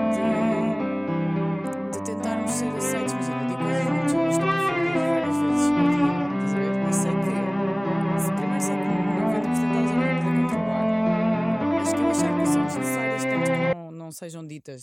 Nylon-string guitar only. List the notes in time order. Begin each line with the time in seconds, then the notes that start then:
Already playing: G2 C4
0.23 E3
0.51 G3
0.80 C4
1.08 E3
1.36 G3
1.64 C4
1.93 G2
2.20 B3
2.49 D3
2.77 G3
3.06 C3
3.32 C4
3.60 E3
3.86 C4
4.13 E3
4.40 C4
4.68 E3
4.95 C4
5.22 G2
5.49 B3
5.77 F3
6.03 D3
6.30 C3
6.56 G3
6.82 E3
7.08 G3
7.34 E3
7.59 G3
7.85 E3
8.11 G3
8.37 D3
8.63 G3
8.90 F3
9.17 G3
9.44 E2
9.70 G3
9.97 E3
10.24 G3
10.52 F2
10.79 A3
11.06 F3
11.34 C3
11.60 G2
11.88 B3
12.18 F3
12.46 D3
12.76 C3
13.07 C4
13.35 E3
13.65 C4